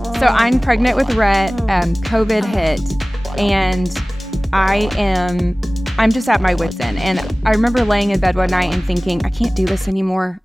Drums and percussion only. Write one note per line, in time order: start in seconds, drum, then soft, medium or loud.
0.05 closed hi-hat medium
0.15 kick loud
0.15 clap loud
0.15 closed hi-hat medium
0.28 cross-stick medium
0.28 open hi-hat medium
0.39 open hi-hat loud
0.52 closed hi-hat medium
0.63 kick loud
0.63 closed hi-hat medium
0.87 open hi-hat loud
1.00 closed hi-hat medium
1.10 kick loud
1.10 clap loud
1.10 closed hi-hat medium
1.34 open hi-hat loud
1.47 closed hi-hat medium
1.58 kick loud
1.58 closed hi-hat soft
1.82 cross-stick medium
1.82 open hi-hat loud
1.95 closed hi-hat medium
2.06 kick loud
2.06 clap loud
2.06 closed hi-hat medium
2.19 cross-stick medium
2.30 open hi-hat loud
2.43 closed hi-hat medium
2.53 kick loud
2.53 closed hi-hat medium
2.66 open hi-hat medium
2.77 open hi-hat loud
2.90 closed hi-hat medium
3.01 kick loud
3.01 clap loud
3.01 closed hi-hat medium
3.14 cross-stick medium
3.14 clap soft
3.25 open hi-hat loud
3.38 closed hi-hat medium
3.49 kick loud
3.49 closed hi-hat soft
3.72 cross-stick medium
3.72 open hi-hat loud
3.86 closed hi-hat medium
3.96 kick loud
3.96 clap loud
3.96 closed hi-hat medium
4.09 cross-stick medium
4.09 open hi-hat medium
4.20 open hi-hat medium
4.33 closed hi-hat medium
4.44 kick loud
4.44 closed hi-hat medium
4.68 open hi-hat loud
4.81 closed hi-hat medium
4.91 kick loud
4.91 clap loud
4.91 closed hi-hat medium
5.15 open hi-hat loud
5.29 closed hi-hat medium
5.39 kick loud
5.39 closed hi-hat medium
5.63 cross-stick medium
5.63 open hi-hat loud
5.76 closed hi-hat medium
5.87 kick loud
5.87 clap loud
5.87 closed hi-hat medium
6.00 cross-stick medium
6.11 open hi-hat loud
6.24 closed hi-hat medium
6.34 kick loud
6.34 closed hi-hat medium
6.48 open hi-hat medium
6.58 open hi-hat loud
6.71 closed hi-hat medium
6.82 kick loud
6.82 snare medium
6.82 clap loud
6.82 closed hi-hat medium
6.98 snare medium
7.06 open hi-hat loud
7.14 snare medium
7.19 closed hi-hat medium
7.30 kick loud
7.30 closed hi-hat medium
7.54 cross-stick medium
7.54 open hi-hat loud
7.67 closed hi-hat medium
7.77 kick loud
7.77 clap loud
7.77 closed hi-hat medium
7.91 cross-stick medium
7.91 open hi-hat medium
8.01 open hi-hat loud
8.14 closed hi-hat medium
8.25 kick loud
8.25 closed hi-hat medium
8.49 open hi-hat loud
8.62 closed hi-hat medium
8.72 kick loud
8.72 clap loud
8.72 closed hi-hat medium
8.96 open hi-hat loud
9.09 closed hi-hat medium
9.20 kick loud
9.20 closed hi-hat soft
9.44 cross-stick medium
9.44 open hi-hat loud
9.57 closed hi-hat medium
9.68 kick loud
9.68 clap loud
9.68 closed hi-hat medium
9.81 cross-stick medium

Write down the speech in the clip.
So I'm pregnant with Rhett. Um, COVID hit, and I am. I'm just at my wits end. And I remember laying in bed one night and thinking, I can't do this anymore.